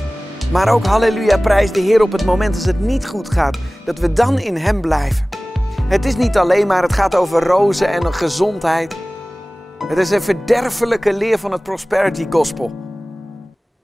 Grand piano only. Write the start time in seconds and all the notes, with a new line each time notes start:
Already playing: D3 G3 B3 D4 E4 D5 E5
0.84 F#4 F#5
1.29 E4 E5
2.19 E3 A3 B3 D4 D5
5.32 A4 A5
5.78 D3 G3 B3
6.22 E4 E5
7.11 G4 G5
7.57 D3 G3 B3
7.79 A4 A5
8.01 B4 B5
8.91 A4 A5
9.81 D3 E3 A3 C#4 B4 B5
12.05 D3 E3 A3 C#4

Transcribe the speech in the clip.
Maar ook halleluja, prijs de Heer op het moment als het niet goed gaat. Dat we dan in Hem blijven. Het is niet alleen maar, het gaat over rozen en gezondheid. Het is een verderfelijke leer van het prosperity gospel.